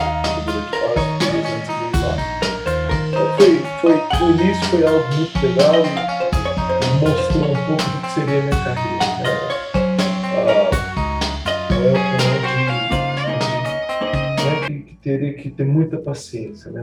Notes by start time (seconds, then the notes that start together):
Already playing: D#2
0.00 D#4 F5
0.24 D#5, snare, ride
0.48 F4, snare, ride, shaker
0.72 A#4, ride
0.96 D#3 D#4 C#5, kick, ride
1.20 C#4 D#5, snare, ride, shaker
1.45 C#4, snare, ride
1.69 D#4, ride
1.93 D#2 F#4, kick, ride, shaker
2.18 A#1 D#4, kick, ride
2.42 A#4, snare, ride, shaker
2.66 D#2 F4 C5, ride, shaker
2.89 D#3 A#4, kick, ride
3.13 D#4 C5, ride
3.38 C#4 C#5, snare, ride, shaker
3.64 C#4, ride, shaker
3.86 D#4 D#5, ride
4.10 F2 G#4 G#5, kick, ride, shaker
4.37 D#4, ride
4.62 snare, ride
4.86 F4, ride, shaker
5.11 snare, ride
5.35 F3 C#4, kick, ride
5.59 C4, snare, ride, shaker
5.73 D#5
5.84 C4, snare, ride, shaker
5.97 F5
6.08 C#4, ride
6.20 C5
6.32 F2 G#4, kick, ride, shaker
6.45 C#5
6.56 F2 D#4, kick, ride
6.69 C5
6.81 snare, ride
7.05 F2 F4, snare, ride, shaker
7.18 C5
7.30 F3, kick, snare, ride
7.43 C#5
7.54 C#4, ride
7.79 C4, snare, ride, shaker
8.03 C4, ride, shaker
8.27 C#4, ride
8.52 F#2 F#4, kick, ride, shaker
8.76 D#4, ride
9.00 F#5, snare, ride
9.25 F4 D#5, ride, shaker
9.50 C#5, ride
9.74 F#3 C#4 C5, kick, ride
9.98 C4 C#5, snare, ride, shaker
10.23 C4, ride, shaker
10.47 C#4 A#4, ride
10.72 F#2 F#4, kick, ride, shaker
10.96 C#2 D#4, kick, ride
11.21 snare, ride
11.45 F#2 F4 D#5, snare, ride, shaker
11.70 F#3 C#5, kick, ride
11.94 C#4 G#4, ride
12.19 C4 A#4, snare, ride, shaker
12.26 G#4
12.33 A#4
12.43 C4 F#4 C5, ride
12.67 C#4 F5, ride
12.90 C#3 A#3 D#4 F4 G#4 C5, kick, closed hi-hat, shaker
13.16 D#5, snare, closed hi-hat
13.27 A#3 D#4 G#4 A#4
13.41 D#4, snare, closed hi-hat
13.65 C#4 D#5, closed hi-hat, shaker
13.89 C4, closed hi-hat
14.01 A#3 D#4 G#4 C5
14.13 C#3 D#5, kick, closed hi-hat
14.37 A#3 D#4 G#4 A#4 C#5, snare, closed hi-hat, shaker
14.62 C#4 C5, closed hi-hat, shaker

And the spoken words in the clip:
categoria de base, fiquei dois anos e meio lá. Então foi, foi, o início foi algo muito legal e, e, e mostrou um pouco do que seria a minha carreira. Né? Ah, um Elton onde, onde né, que, que teria que ter muita paciência, né?